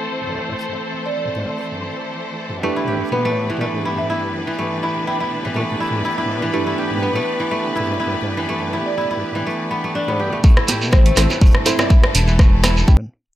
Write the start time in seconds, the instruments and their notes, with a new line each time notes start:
Already playing: string section E3 A3 C4 A4 C5, synth keys C4 E4 A4 C5
1.06 marimba D5
1.17 marimba D5
2.63 kora A3, string section B3 D4 G4 B4, synth keys D4 E4 G4 B4
2.76 kora E4
2.88 kora G4
3.12 kora B3, marimba B4
3.25 kora A3, marimba B4
3.50 kora E3
3.61 kora A3
3.85 kora E4
3.98 marimba E5
4.10 kora E4, marimba E5
4.47 kora E3
4.59 kora A3
4.83 kora E4
5.07 kora E4, marimba G5
5.20 kora E4
5.45 kora E3
5.56 kora A3
5.80 kora E4
6.05 kora E4
6.18 kora E4
6.42 kora E3
6.54 kora A3, synth keys D4 E4 G4 B4
6.67 kora E4
6.78 kora G4
7.02 kora B3, marimba B4
7.15 kora A3, marimba B4
7.40 kora E3
7.51 kora A3
7.76 kora E4
8.00 kora E4
8.37 kora E3
8.49 kora A3
8.73 kora E4
8.86 marimba D5
8.98 kora E4, marimba D5
9.11 kora E4
9.35 kora E3
9.47 kora A3
9.71 kora B3
9.84 kora A3
9.95 kora D4
10.08 kora B3
10.19 kora G4
10.33 kora A3
10.44 string section C3 E3 A3 E4 A4, kora A3, kick, shekere
10.57 kora E4, cross-stick
10.68 kora G4, open hi-hat, low bongo, shekere
10.82 shekere
10.92 analog synth bass A1, kora C4, marimba C5, kick, cross-stick, shekere
11.06 kora A3, marimba C5, open hi-hat
11.16 analog synth bass A1, synth keys C4 E4 A4 C5, cross-stick, open hi-hat, high bongo, shekere
11.30 kora E3, low bongo, shekere
11.41 analog synth bass E1, kora A3, kick, shekere
11.55 cross-stick
11.66 synth keys C4 E4 A4 C5, kora E4, open hi-hat, high bongo, shekere
11.79 synth keys C4 E4 A4 D5, marimba E5, cross-stick, low bongo, shekere
11.90 kora E4, marimba E5, kick, shekere
12.03 cross-stick
12.15 analog synth bass E1, open hi-hat, shekere
12.28 kora E3, shekere
12.39 kora A3, kick, cross-stick, shekere
12.63 kora E4, cross-stick, open hi-hat, low bongo, shekere
12.77 shekere
12.87 analog synth bass A1, kora E4, marimba G5, kick, shekere